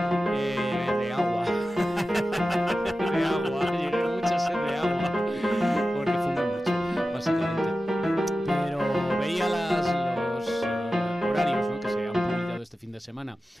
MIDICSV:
0, 0, Header, 1, 2, 480
1, 0, Start_track
1, 0, Key_signature, -4, "minor"
1, 0, Tempo, 304723
1, 158, Time_signature, 4, 2, 24, 8
1, 19808, End_track
2, 0, Start_track
2, 0, Title_t, "Grand piano"
2, 0, Program_c, 0, 0
2, 173, Note_on_c, 0, 53, 88
2, 173, Note_on_c, 0, 77, 81
2, 175, Note_on_c, 0, 65, 78
2, 364, Note_off_c, 0, 53, 0
2, 364, Note_off_c, 0, 77, 0
2, 365, Note_off_c, 0, 65, 0
2, 406, Note_on_c, 0, 68, 80
2, 407, Note_on_c, 0, 56, 82
2, 407, Note_on_c, 0, 72, 76
2, 797, Note_off_c, 0, 56, 0
2, 797, Note_off_c, 0, 68, 0
2, 798, Note_off_c, 0, 72, 0
2, 895, Note_on_c, 0, 56, 79
2, 899, Note_on_c, 0, 72, 77
2, 900, Note_on_c, 0, 68, 81
2, 1086, Note_off_c, 0, 56, 0
2, 1088, Note_off_c, 0, 68, 0
2, 1088, Note_off_c, 0, 72, 0
2, 1129, Note_on_c, 0, 53, 77
2, 1137, Note_on_c, 0, 65, 82
2, 1137, Note_on_c, 0, 77, 83
2, 1322, Note_off_c, 0, 53, 0
2, 1327, Note_off_c, 0, 65, 0
2, 1327, Note_off_c, 0, 77, 0
2, 1373, Note_on_c, 0, 56, 80
2, 1384, Note_on_c, 0, 68, 85
2, 1387, Note_on_c, 0, 72, 86
2, 1762, Note_off_c, 0, 56, 0
2, 1768, Note_off_c, 0, 68, 0
2, 1770, Note_off_c, 0, 72, 0
2, 1849, Note_on_c, 0, 53, 81
2, 1855, Note_on_c, 0, 65, 89
2, 1859, Note_on_c, 0, 77, 94
2, 2240, Note_off_c, 0, 53, 0
2, 2243, Note_off_c, 0, 65, 0
2, 2246, Note_off_c, 0, 77, 0
2, 2311, Note_on_c, 0, 68, 86
2, 2315, Note_on_c, 0, 56, 84
2, 2315, Note_on_c, 0, 70, 86
2, 2709, Note_off_c, 0, 68, 0
2, 2711, Note_off_c, 0, 56, 0
2, 2712, Note_off_c, 0, 70, 0
2, 2779, Note_on_c, 0, 53, 86
2, 2781, Note_on_c, 0, 65, 100
2, 2785, Note_on_c, 0, 77, 90
2, 3182, Note_off_c, 0, 53, 0
2, 3183, Note_off_c, 0, 65, 0
2, 3186, Note_off_c, 0, 77, 0
2, 3287, Note_on_c, 0, 56, 86
2, 3289, Note_on_c, 0, 68, 80
2, 3293, Note_on_c, 0, 70, 85
2, 3680, Note_off_c, 0, 56, 0
2, 3681, Note_off_c, 0, 68, 0
2, 3683, Note_off_c, 0, 70, 0
2, 3750, Note_on_c, 0, 53, 90
2, 3764, Note_on_c, 0, 65, 86
2, 3770, Note_on_c, 0, 77, 90
2, 3952, Note_off_c, 0, 53, 0
2, 3961, Note_off_c, 0, 65, 0
2, 3964, Note_off_c, 0, 77, 0
2, 4003, Note_on_c, 0, 53, 82
2, 4004, Note_on_c, 0, 65, 80
2, 4016, Note_on_c, 0, 77, 91
2, 4200, Note_off_c, 0, 53, 0
2, 4201, Note_off_c, 0, 65, 0
2, 4208, Note_off_c, 0, 77, 0
2, 4242, Note_on_c, 0, 72, 74
2, 4244, Note_on_c, 0, 58, 82
2, 4245, Note_on_c, 0, 70, 81
2, 4637, Note_off_c, 0, 72, 0
2, 4638, Note_off_c, 0, 58, 0
2, 4638, Note_off_c, 0, 70, 0
2, 4714, Note_on_c, 0, 67, 83
2, 4715, Note_on_c, 0, 55, 81
2, 4724, Note_on_c, 0, 70, 82
2, 4916, Note_off_c, 0, 55, 0
2, 4916, Note_off_c, 0, 67, 0
2, 4921, Note_off_c, 0, 70, 0
2, 4937, Note_on_c, 0, 52, 85
2, 4941, Note_on_c, 0, 64, 85
2, 4950, Note_on_c, 0, 76, 72
2, 5146, Note_off_c, 0, 52, 0
2, 5148, Note_off_c, 0, 64, 0
2, 5153, Note_off_c, 0, 76, 0
2, 5192, Note_on_c, 0, 55, 82
2, 5199, Note_on_c, 0, 67, 81
2, 5213, Note_on_c, 0, 70, 85
2, 5591, Note_off_c, 0, 55, 0
2, 5595, Note_off_c, 0, 67, 0
2, 5604, Note_off_c, 0, 70, 0
2, 5680, Note_on_c, 0, 53, 88
2, 5687, Note_on_c, 0, 65, 90
2, 5687, Note_on_c, 0, 77, 88
2, 6076, Note_off_c, 0, 53, 0
2, 6080, Note_off_c, 0, 65, 0
2, 6080, Note_off_c, 0, 77, 0
2, 6183, Note_on_c, 0, 58, 89
2, 6185, Note_on_c, 0, 70, 83
2, 6189, Note_on_c, 0, 72, 81
2, 6570, Note_off_c, 0, 58, 0
2, 6571, Note_off_c, 0, 70, 0
2, 6573, Note_off_c, 0, 72, 0
2, 6660, Note_on_c, 0, 53, 90
2, 6666, Note_on_c, 0, 77, 86
2, 6669, Note_on_c, 0, 65, 95
2, 7048, Note_off_c, 0, 53, 0
2, 7052, Note_off_c, 0, 77, 0
2, 7053, Note_off_c, 0, 65, 0
2, 7147, Note_on_c, 0, 58, 85
2, 7154, Note_on_c, 0, 70, 85
2, 7159, Note_on_c, 0, 72, 76
2, 7532, Note_off_c, 0, 58, 0
2, 7536, Note_off_c, 0, 70, 0
2, 7539, Note_off_c, 0, 72, 0
2, 7604, Note_on_c, 0, 53, 88
2, 7606, Note_on_c, 0, 65, 91
2, 7611, Note_on_c, 0, 77, 94
2, 7802, Note_off_c, 0, 53, 0
2, 7803, Note_off_c, 0, 65, 0
2, 7806, Note_off_c, 0, 77, 0
2, 7862, Note_on_c, 0, 53, 83
2, 7870, Note_on_c, 0, 65, 84
2, 7877, Note_on_c, 0, 77, 90
2, 8053, Note_off_c, 0, 53, 0
2, 8057, Note_off_c, 0, 65, 0
2, 8062, Note_off_c, 0, 77, 0
2, 8088, Note_on_c, 0, 56, 77
2, 8091, Note_on_c, 0, 68, 80
2, 8101, Note_on_c, 0, 72, 84
2, 8482, Note_off_c, 0, 56, 0
2, 8483, Note_off_c, 0, 68, 0
2, 8489, Note_off_c, 0, 72, 0
2, 8558, Note_on_c, 0, 56, 84
2, 8558, Note_on_c, 0, 68, 82
2, 8570, Note_on_c, 0, 72, 84
2, 8758, Note_off_c, 0, 68, 0
2, 8759, Note_off_c, 0, 56, 0
2, 8766, Note_off_c, 0, 72, 0
2, 8829, Note_on_c, 0, 53, 81
2, 8829, Note_on_c, 0, 65, 86
2, 8843, Note_on_c, 0, 77, 78
2, 9017, Note_off_c, 0, 53, 0
2, 9017, Note_off_c, 0, 65, 0
2, 9025, Note_off_c, 0, 77, 0
2, 9064, Note_on_c, 0, 56, 88
2, 9070, Note_on_c, 0, 68, 77
2, 9079, Note_on_c, 0, 72, 83
2, 9451, Note_off_c, 0, 56, 0
2, 9455, Note_off_c, 0, 68, 0
2, 9459, Note_off_c, 0, 72, 0
2, 9552, Note_on_c, 0, 53, 95
2, 9555, Note_on_c, 0, 65, 89
2, 9561, Note_on_c, 0, 77, 87
2, 9936, Note_off_c, 0, 53, 0
2, 9937, Note_off_c, 0, 65, 0
2, 9941, Note_off_c, 0, 77, 0
2, 10026, Note_on_c, 0, 59, 83
2, 10030, Note_on_c, 0, 71, 88
2, 10034, Note_on_c, 0, 74, 86
2, 10412, Note_off_c, 0, 59, 0
2, 10414, Note_off_c, 0, 71, 0
2, 10417, Note_off_c, 0, 74, 0
2, 10494, Note_on_c, 0, 53, 96
2, 10500, Note_on_c, 0, 65, 104
2, 10507, Note_on_c, 0, 77, 99
2, 10885, Note_off_c, 0, 53, 0
2, 10888, Note_off_c, 0, 65, 0
2, 10892, Note_off_c, 0, 77, 0
2, 10974, Note_on_c, 0, 59, 85
2, 10977, Note_on_c, 0, 74, 84
2, 10978, Note_on_c, 0, 71, 86
2, 11365, Note_off_c, 0, 59, 0
2, 11367, Note_off_c, 0, 71, 0
2, 11367, Note_off_c, 0, 74, 0
2, 11434, Note_on_c, 0, 52, 90
2, 11442, Note_on_c, 0, 64, 98
2, 11444, Note_on_c, 0, 76, 90
2, 11636, Note_off_c, 0, 52, 0
2, 11641, Note_off_c, 0, 64, 0
2, 11642, Note_off_c, 0, 76, 0
2, 11672, Note_on_c, 0, 52, 95
2, 11678, Note_on_c, 0, 64, 89
2, 11684, Note_on_c, 0, 76, 90
2, 11875, Note_off_c, 0, 52, 0
2, 11879, Note_off_c, 0, 64, 0
2, 11882, Note_off_c, 0, 76, 0
2, 11928, Note_on_c, 0, 67, 86
2, 11933, Note_on_c, 0, 55, 82
2, 11936, Note_on_c, 0, 70, 91
2, 12321, Note_off_c, 0, 67, 0
2, 12324, Note_off_c, 0, 55, 0
2, 12326, Note_off_c, 0, 70, 0
2, 12408, Note_on_c, 0, 55, 91
2, 12417, Note_on_c, 0, 67, 89
2, 12424, Note_on_c, 0, 70, 83
2, 12604, Note_off_c, 0, 55, 0
2, 12610, Note_off_c, 0, 67, 0
2, 12614, Note_off_c, 0, 70, 0
2, 12653, Note_on_c, 0, 52, 84
2, 12653, Note_on_c, 0, 64, 83
2, 12658, Note_on_c, 0, 76, 75
2, 12847, Note_off_c, 0, 52, 0
2, 12847, Note_off_c, 0, 64, 0
2, 12850, Note_off_c, 0, 76, 0
2, 12872, Note_on_c, 0, 55, 88
2, 12878, Note_on_c, 0, 70, 86
2, 12886, Note_on_c, 0, 67, 86
2, 13272, Note_off_c, 0, 55, 0
2, 13275, Note_off_c, 0, 70, 0
2, 13280, Note_off_c, 0, 67, 0
2, 13358, Note_on_c, 0, 53, 91
2, 13368, Note_on_c, 0, 65, 96
2, 13372, Note_on_c, 0, 77, 88
2, 13558, Note_off_c, 0, 53, 0
2, 13564, Note_off_c, 0, 65, 0
2, 13566, Note_off_c, 0, 77, 0
2, 13853, Note_on_c, 0, 56, 78
2, 13854, Note_on_c, 0, 68, 82
2, 13860, Note_on_c, 0, 72, 78
2, 14047, Note_off_c, 0, 56, 0
2, 14047, Note_off_c, 0, 68, 0
2, 14051, Note_off_c, 0, 72, 0
2, 14088, Note_on_c, 0, 65, 83
2, 14089, Note_on_c, 0, 53, 86
2, 14093, Note_on_c, 0, 77, 84
2, 14284, Note_off_c, 0, 65, 0
2, 14285, Note_off_c, 0, 53, 0
2, 14287, Note_off_c, 0, 77, 0
2, 14331, Note_on_c, 0, 68, 80
2, 14334, Note_on_c, 0, 56, 89
2, 14339, Note_on_c, 0, 72, 85
2, 14723, Note_off_c, 0, 68, 0
2, 14725, Note_off_c, 0, 56, 0
2, 14727, Note_off_c, 0, 72, 0
2, 14797, Note_on_c, 0, 56, 77
2, 14810, Note_on_c, 0, 72, 82
2, 14815, Note_on_c, 0, 68, 79
2, 15194, Note_off_c, 0, 56, 0
2, 15201, Note_off_c, 0, 72, 0
2, 15205, Note_off_c, 0, 68, 0
2, 15277, Note_on_c, 0, 65, 90
2, 15280, Note_on_c, 0, 53, 89
2, 15281, Note_on_c, 0, 77, 82
2, 15477, Note_off_c, 0, 65, 0
2, 15479, Note_off_c, 0, 53, 0
2, 15479, Note_off_c, 0, 77, 0
2, 15517, Note_on_c, 0, 53, 90
2, 15530, Note_on_c, 0, 77, 92
2, 15531, Note_on_c, 0, 65, 91
2, 15914, Note_off_c, 0, 53, 0
2, 15921, Note_off_c, 0, 77, 0
2, 15922, Note_off_c, 0, 65, 0
2, 16002, Note_on_c, 0, 58, 79
2, 16016, Note_on_c, 0, 73, 71
2, 16019, Note_on_c, 0, 70, 80
2, 16396, Note_off_c, 0, 58, 0
2, 16405, Note_off_c, 0, 73, 0
2, 16406, Note_off_c, 0, 70, 0
2, 16481, Note_on_c, 0, 58, 68
2, 16487, Note_on_c, 0, 70, 69
2, 16496, Note_on_c, 0, 73, 69
2, 16679, Note_off_c, 0, 58, 0
2, 16683, Note_off_c, 0, 70, 0
2, 16688, Note_off_c, 0, 73, 0
2, 16732, Note_on_c, 0, 58, 80
2, 16736, Note_on_c, 0, 70, 88
2, 16736, Note_on_c, 0, 73, 87
2, 17122, Note_off_c, 0, 58, 0
2, 17124, Note_off_c, 0, 70, 0
2, 17124, Note_off_c, 0, 73, 0
2, 17203, Note_on_c, 0, 53, 93
2, 17208, Note_on_c, 0, 65, 96
2, 17218, Note_on_c, 0, 77, 86
2, 17597, Note_off_c, 0, 53, 0
2, 17600, Note_off_c, 0, 65, 0
2, 17605, Note_off_c, 0, 77, 0
2, 17661, Note_on_c, 0, 56, 83
2, 17668, Note_on_c, 0, 68, 82
2, 17678, Note_on_c, 0, 72, 84
2, 17867, Note_off_c, 0, 56, 0
2, 17871, Note_off_c, 0, 68, 0
2, 17876, Note_off_c, 0, 72, 0
2, 17909, Note_on_c, 0, 53, 94
2, 17917, Note_on_c, 0, 65, 90
2, 17919, Note_on_c, 0, 77, 99
2, 18111, Note_off_c, 0, 53, 0
2, 18116, Note_off_c, 0, 65, 0
2, 18117, Note_off_c, 0, 77, 0
2, 18158, Note_on_c, 0, 56, 81
2, 18161, Note_on_c, 0, 68, 82
2, 18163, Note_on_c, 0, 72, 82
2, 18553, Note_off_c, 0, 56, 0
2, 18554, Note_off_c, 0, 68, 0
2, 18556, Note_off_c, 0, 72, 0
2, 18654, Note_on_c, 0, 56, 79
2, 18660, Note_on_c, 0, 68, 85
2, 18660, Note_on_c, 0, 72, 80
2, 19041, Note_off_c, 0, 56, 0
2, 19045, Note_off_c, 0, 68, 0
2, 19045, Note_off_c, 0, 72, 0
2, 19131, Note_on_c, 0, 53, 98
2, 19135, Note_on_c, 0, 77, 82
2, 19137, Note_on_c, 0, 65, 92
2, 19323, Note_off_c, 0, 53, 0
2, 19325, Note_off_c, 0, 77, 0
2, 19326, Note_off_c, 0, 65, 0
2, 19357, Note_on_c, 0, 53, 83
2, 19365, Note_on_c, 0, 65, 89
2, 19370, Note_on_c, 0, 77, 95
2, 19751, Note_off_c, 0, 53, 0
2, 19755, Note_off_c, 0, 65, 0
2, 19758, Note_off_c, 0, 77, 0
2, 19808, End_track
0, 0, End_of_file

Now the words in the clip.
Eh, de agua. de agua. Llegué con mucha sed de agua. Porque fumé mucho, básicamente. Pero veía las, los eh, horarios ¿no? que se han publicado este fin de semana.